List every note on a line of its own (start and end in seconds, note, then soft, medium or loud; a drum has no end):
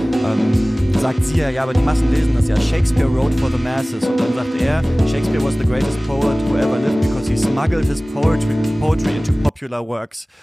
0.00 0.10 A1 medium
0.00 0.13 B3 medium
0.00 0.14 C4 medium
0.00 1.77 E4 medium
0.00 0.16 F#4 medium
0.13 1.71 B3 medium
0.13 1.72 C4 medium
0.13 1.73 F#4 medium
0.13 ride medium
0.13 shaker soft
0.38 snare medium
0.53 kick medium
0.53 open hi-hat medium
0.53 shaker medium
0.77 0.93 F#1 medium
0.77 ride soft
0.77 shaker soft
0.94 snare loud
0.94 ride medium
0.94 shaker soft
1.18 kick medium
1.34 kick medium
1.34 ride medium
1.34 shaker medium
1.60 shaker soft
1.75 3.35 A1 medium
1.75 2.93 B3 medium
1.75 2.93 C4 medium
1.75 2.94 E4 loud
1.75 kick loud
1.75 ride medium
1.75 shaker medium
2.15 ride medium
2.15 shaker medium
2.39 kick medium
2.39 shaker soft
2.56 snare loud
2.56 ride medium
2.56 shaker medium
2.80 kick medium
2.96 3.96 B3 medium
2.96 3.97 C4 medium
2.96 3.97 E4 medium
2.96 kick loud
2.96 ride medium
2.96 shaker medium
3.22 snare soft
3.22 shaker soft
3.37 3.59 E1 medium
3.37 ride medium
3.37 shaker soft
3.78 ride medium
3.78 shaker loud
4.02 4.10 B3 medium
4.02 4.11 C4 medium
4.02 4.11 B4 medium
4.02 snare medium
4.02 shaker soft
4.18 snare loud
4.18 ride medium
4.18 shaker soft
4.59 4.96 E1 medium
4.59 snare soft
4.59 ride medium
4.59 shaker medium
4.83 snare soft
4.83 shaker soft
4.99 6.59 A1 medium
4.99 6.17 A3 medium
4.99 6.18 D4 medium
4.99 6.18 F#4 medium
4.99 kick loud
4.99 ride medium
4.99 shaker soft
5.24 snare medium
5.40 ride medium
5.40 shaker medium
5.64 kick medium
5.64 shaker soft
5.81 snare loud
5.81 ride medium
5.81 shaker medium
6.04 ride soft
6.21 6.59 A3 medium
6.21 6.59 D4 medium
6.21 6.59 E4 loud
6.21 snare medium
6.21 ride medium
6.21 shaker medium
6.46 snare soft
6.46 shaker soft
6.61 8.20 A3 medium
6.61 8.21 D4 medium
6.61 8.21 F#4 medium
6.61 ride medium
6.61 shaker soft
6.87 snare soft
7.02 kick medium
7.02 open hi-hat medium
7.02 shaker medium
7.26 7.41 A1 medium
7.26 ride soft
7.26 shaker soft
7.42 snare loud
7.42 ride medium
7.42 shaker soft
7.67 kick medium
7.83 kick medium
7.83 ride medium
7.83 shaker loud
8.08 shaker soft
8.23 9.49 A1 medium
8.23 9.42 A3 medium
8.23 9.43 D4 medium
8.23 kick loud
8.23 ride medium
8.23 shaker medium
8.27 9.43 E4 medium
8.49 shaker soft
8.64 ride medium
8.64 shaker medium
8.88 kick medium
8.88 shaker soft
9.04 snare loud
9.04 ride medium
9.04 shaker soft
9.29 kick medium
9.29 shaker soft
9.45 9.49 A3 medium
9.45 kick medium
9.45 ride medium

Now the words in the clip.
ähm, sagt sie ja, ja, aber die Massen lesen das ja. Shakespeare wrote for the masses. Und dann sagt er, Shakespeare was the greatest poet who ever lived because he smuggled his poetry, poetry into popular works.